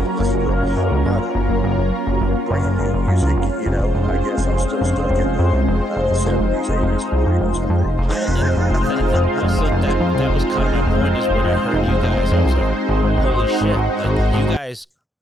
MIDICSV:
0, 0, Header, 1, 3, 480
1, 0, Start_track
1, 0, Tempo, 576923
1, 884, Time_signature, 4, 2, 24, 8
1, 12121, End_track
2, 0, Start_track
2, 0, Title_t, "Analog synth pad"
2, 0, Program_c, 0, 89
2, 0, Note_on_c, 0, 54, 81
2, 0, Note_on_c, 0, 58, 75
2, 0, Note_on_c, 0, 61, 75
2, 0, Note_on_c, 0, 65, 74
2, 0, Note_on_c, 0, 70, 90
2, 2769, Note_off_c, 0, 54, 0
2, 2769, Note_off_c, 0, 58, 0
2, 2769, Note_off_c, 0, 70, 0
2, 2802, Note_on_c, 0, 56, 82
2, 2802, Note_on_c, 0, 60, 70
2, 2802, Note_on_c, 0, 72, 85
2, 4689, Note_off_c, 0, 61, 0
2, 4723, Note_on_c, 0, 63, 74
2, 6609, Note_off_c, 0, 56, 0
2, 6609, Note_off_c, 0, 60, 0
2, 6609, Note_off_c, 0, 65, 0
2, 6609, Note_off_c, 0, 72, 0
2, 6624, Note_off_c, 0, 63, 0
2, 6642, Note_on_c, 0, 63, 77
2, 6642, Note_on_c, 0, 65, 75
2, 6643, Note_on_c, 0, 56, 78
2, 6643, Note_on_c, 0, 60, 74
2, 6643, Note_on_c, 0, 72, 92
2, 10450, Note_off_c, 0, 65, 0
2, 10484, Note_on_c, 0, 66, 76
2, 12121, Note_off_c, 0, 56, 0
2, 12121, Note_off_c, 0, 60, 0
2, 12121, Note_off_c, 0, 63, 0
2, 12121, Note_off_c, 0, 66, 0
2, 12121, Note_off_c, 0, 72, 0
2, 12121, End_track
3, 0, Start_track
3, 0, Title_t, "Analog synth bass"
3, 0, Program_c, 1, 38
3, 161, Note_on_c, 1, 30, 100
3, 271, Note_off_c, 1, 30, 0
3, 281, Note_on_c, 1, 30, 82
3, 391, Note_off_c, 1, 30, 0
3, 401, Note_on_c, 1, 30, 106
3, 511, Note_off_c, 1, 30, 0
3, 522, Note_on_c, 1, 30, 76
3, 631, Note_off_c, 1, 30, 0
3, 642, Note_on_c, 1, 42, 96
3, 751, Note_off_c, 1, 42, 0
3, 762, Note_on_c, 1, 37, 80
3, 871, Note_off_c, 1, 37, 0
3, 883, Note_on_c, 1, 30, 102
3, 991, Note_off_c, 1, 30, 0
3, 1122, Note_on_c, 1, 30, 89
3, 1231, Note_off_c, 1, 30, 0
3, 1242, Note_on_c, 1, 30, 80
3, 1351, Note_off_c, 1, 30, 0
3, 1361, Note_on_c, 1, 30, 101
3, 1471, Note_off_c, 1, 30, 0
3, 1481, Note_on_c, 1, 30, 77
3, 1591, Note_off_c, 1, 30, 0
3, 1722, Note_on_c, 1, 30, 81
3, 1831, Note_off_c, 1, 30, 0
3, 1842, Note_on_c, 1, 30, 100
3, 1951, Note_off_c, 1, 30, 0
3, 2082, Note_on_c, 1, 30, 100
3, 2191, Note_off_c, 1, 30, 0
3, 2202, Note_on_c, 1, 30, 81
3, 2311, Note_off_c, 1, 30, 0
3, 2322, Note_on_c, 1, 30, 104
3, 2431, Note_off_c, 1, 30, 0
3, 2442, Note_on_c, 1, 30, 79
3, 2551, Note_off_c, 1, 30, 0
3, 2562, Note_on_c, 1, 42, 95
3, 2671, Note_off_c, 1, 42, 0
3, 2683, Note_on_c, 1, 37, 83
3, 2791, Note_off_c, 1, 37, 0
3, 2803, Note_on_c, 1, 29, 106
3, 2912, Note_off_c, 1, 29, 0
3, 3043, Note_on_c, 1, 29, 91
3, 3152, Note_off_c, 1, 29, 0
3, 3163, Note_on_c, 1, 29, 75
3, 3272, Note_off_c, 1, 29, 0
3, 3283, Note_on_c, 1, 29, 95
3, 3392, Note_off_c, 1, 29, 0
3, 3402, Note_on_c, 1, 29, 76
3, 3511, Note_off_c, 1, 29, 0
3, 3642, Note_on_c, 1, 29, 80
3, 3751, Note_off_c, 1, 29, 0
3, 3761, Note_on_c, 1, 29, 106
3, 3870, Note_off_c, 1, 29, 0
3, 4002, Note_on_c, 1, 29, 97
3, 4111, Note_off_c, 1, 29, 0
3, 4123, Note_on_c, 1, 29, 80
3, 4231, Note_off_c, 1, 29, 0
3, 4243, Note_on_c, 1, 29, 103
3, 4352, Note_off_c, 1, 29, 0
3, 4363, Note_on_c, 1, 29, 76
3, 4472, Note_off_c, 1, 29, 0
3, 4483, Note_on_c, 1, 41, 96
3, 4592, Note_off_c, 1, 41, 0
3, 4603, Note_on_c, 1, 36, 85
3, 4712, Note_off_c, 1, 36, 0
3, 4722, Note_on_c, 1, 29, 107
3, 4831, Note_off_c, 1, 29, 0
3, 4963, Note_on_c, 1, 29, 90
3, 5071, Note_off_c, 1, 29, 0
3, 5083, Note_on_c, 1, 29, 77
3, 5192, Note_off_c, 1, 29, 0
3, 5203, Note_on_c, 1, 29, 106
3, 5311, Note_off_c, 1, 29, 0
3, 5322, Note_on_c, 1, 29, 74
3, 5431, Note_off_c, 1, 29, 0
3, 5563, Note_on_c, 1, 29, 80
3, 5671, Note_off_c, 1, 29, 0
3, 5683, Note_on_c, 1, 29, 101
3, 5791, Note_off_c, 1, 29, 0
3, 5923, Note_on_c, 1, 36, 98
3, 6032, Note_off_c, 1, 36, 0
3, 6044, Note_on_c, 1, 41, 81
3, 6152, Note_off_c, 1, 41, 0
3, 6163, Note_on_c, 1, 29, 104
3, 6272, Note_off_c, 1, 29, 0
3, 6283, Note_on_c, 1, 29, 77
3, 6392, Note_off_c, 1, 29, 0
3, 6404, Note_on_c, 1, 41, 99
3, 6512, Note_off_c, 1, 41, 0
3, 6523, Note_on_c, 1, 29, 81
3, 6632, Note_off_c, 1, 29, 0
3, 6643, Note_on_c, 1, 29, 107
3, 6752, Note_off_c, 1, 29, 0
3, 6883, Note_on_c, 1, 29, 98
3, 6992, Note_off_c, 1, 29, 0
3, 7003, Note_on_c, 1, 29, 80
3, 7112, Note_off_c, 1, 29, 0
3, 7123, Note_on_c, 1, 29, 100
3, 7231, Note_off_c, 1, 29, 0
3, 7242, Note_on_c, 1, 29, 74
3, 7351, Note_off_c, 1, 29, 0
3, 7484, Note_on_c, 1, 29, 75
3, 7592, Note_off_c, 1, 29, 0
3, 7603, Note_on_c, 1, 29, 103
3, 7712, Note_off_c, 1, 29, 0
3, 7843, Note_on_c, 1, 29, 95
3, 7952, Note_off_c, 1, 29, 0
3, 7963, Note_on_c, 1, 29, 83
3, 8072, Note_off_c, 1, 29, 0
3, 8083, Note_on_c, 1, 29, 107
3, 8192, Note_off_c, 1, 29, 0
3, 8203, Note_on_c, 1, 29, 79
3, 8312, Note_off_c, 1, 29, 0
3, 8323, Note_on_c, 1, 41, 94
3, 8431, Note_off_c, 1, 41, 0
3, 8443, Note_on_c, 1, 36, 81
3, 8552, Note_off_c, 1, 36, 0
3, 8563, Note_on_c, 1, 29, 106
3, 8672, Note_off_c, 1, 29, 0
3, 8804, Note_on_c, 1, 29, 91
3, 8912, Note_off_c, 1, 29, 0
3, 8923, Note_on_c, 1, 29, 84
3, 9032, Note_off_c, 1, 29, 0
3, 9043, Note_on_c, 1, 29, 103
3, 9152, Note_off_c, 1, 29, 0
3, 9164, Note_on_c, 1, 29, 78
3, 9272, Note_off_c, 1, 29, 0
3, 9404, Note_on_c, 1, 29, 81
3, 9512, Note_off_c, 1, 29, 0
3, 9524, Note_on_c, 1, 29, 102
3, 9632, Note_off_c, 1, 29, 0
3, 9764, Note_on_c, 1, 29, 98
3, 9872, Note_off_c, 1, 29, 0
3, 9884, Note_on_c, 1, 29, 78
3, 9992, Note_off_c, 1, 29, 0
3, 10004, Note_on_c, 1, 29, 104
3, 10112, Note_off_c, 1, 29, 0
3, 10124, Note_on_c, 1, 29, 77
3, 10232, Note_off_c, 1, 29, 0
3, 10244, Note_on_c, 1, 41, 97
3, 10352, Note_off_c, 1, 41, 0
3, 10364, Note_on_c, 1, 36, 85
3, 10472, Note_off_c, 1, 36, 0
3, 10483, Note_on_c, 1, 32, 109
3, 10592, Note_off_c, 1, 32, 0
3, 10723, Note_on_c, 1, 32, 97
3, 10832, Note_off_c, 1, 32, 0
3, 10843, Note_on_c, 1, 32, 81
3, 10952, Note_off_c, 1, 32, 0
3, 10964, Note_on_c, 1, 32, 108
3, 11072, Note_off_c, 1, 32, 0
3, 11084, Note_on_c, 1, 32, 75
3, 11192, Note_off_c, 1, 32, 0
3, 11324, Note_on_c, 1, 32, 83
3, 11432, Note_off_c, 1, 32, 0
3, 11443, Note_on_c, 1, 32, 102
3, 11552, Note_off_c, 1, 32, 0
3, 11684, Note_on_c, 1, 32, 95
3, 11792, Note_off_c, 1, 32, 0
3, 11803, Note_on_c, 1, 32, 83
3, 11911, Note_off_c, 1, 32, 0
3, 11923, Note_on_c, 1, 32, 104
3, 12032, Note_off_c, 1, 32, 0
3, 12043, Note_on_c, 1, 32, 80
3, 12121, Note_off_c, 1, 32, 0
3, 12121, End_track
0, 0, End_of_file